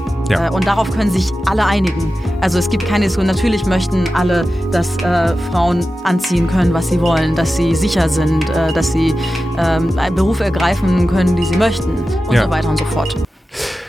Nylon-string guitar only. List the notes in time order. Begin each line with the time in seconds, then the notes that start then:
0.08 F4
2.28 F4
2.55 G#4
2.82 A#4
3.37 G#4
4.19 F#4
6.63 A#4
6.91 C5
7.18 C#5
7.73 A#4
8.07 A#4
8.17 G#4
8.55 G#4
8.83 G#4
9.10 G#4
10.99 F4
11.27 G#4
11.54 A#4
11.98 G#4
12.09 G#4
12.64 G#4
12.92 A#4